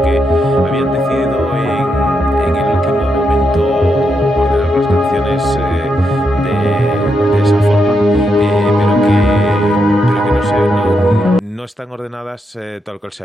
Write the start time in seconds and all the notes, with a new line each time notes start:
Already playing: C#4 G#4 D#5 E5
0.03 C#2
0.17 C#2
0.30 E2
0.44 C#3
0.57 F#2
0.71 C#3
0.84 C#2
0.98 C#3
1.11 C#2
1.25 C#2
1.38 E2
1.52 C#3
1.66 F#2
1.79 C#3
1.93 C#2
2.06 C#3
2.20 C#2
2.33 C#2
2.47 E2
2.60 C#3
2.74 F#2
2.87 C#3
3.01 C#2
3.15 C#3
3.28 C#2
3.41 C#2
3.55 E2
3.68 C#3
3.82 F#2
3.95 C#3
4.09 C#2
4.22 C#3
4.36 C#2
4.50 C#2
4.63 E2
4.76 C#3
4.90 F#2
5.04 C#3
5.17 C#2
5.30 C#3
5.44 C#2
5.57 C#2
5.71 E2
5.84 C#3
5.98 F#2
6.11 C#3
6.25 C#2
6.38 C#3
6.52 G#2 G#3
6.65 G#2 D#4
6.79 B2
6.92 G#2
7.06 C#2
7.20 G#2
7.33 G#2
7.47 G#2
7.60 G#2
7.73 G#2
7.87 B2
8.00 G#2
8.14 C#2 B4
8.27 G#2
8.41 G#2
8.54 G#2
8.68 G#2
8.81 G#2
8.95 B2
9.09 G#2
9.22 C#2
9.36 G#2
9.49 G#2
9.63 G#2
9.76 G#2
9.90 G#2
10.03 B2
10.17 G#2
10.30 C#2
10.44 G#2
10.57 G#2
10.71 G#2
10.85 F#2 F#3
10.97 F#2 C#4
11.12 A2
11.25 F#3